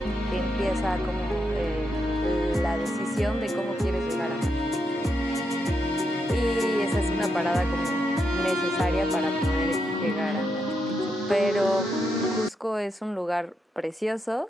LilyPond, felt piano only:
\new Staff \with { instrumentName = "Felt piano" } { \time 4/4 \key bes \minor \tempo 4 = 96 aes8 c'8 ees'8 ges'8 aes'8 ees'8 ees'8 aes'8 | aes8 bes8 des'8 f'8 aes'8 f'8 des'8 f'8 | bes8 des'8 f'8 ges'8 bes'8 ges'8 f'8 ges'8 | bes8 des'8 ees'8 ges'8 bes'8 ges'8 ees'8 ges'8 |
aes8 c'8 ees'8 ges'8 aes'8 ges'8 ees'8 ges'8 | }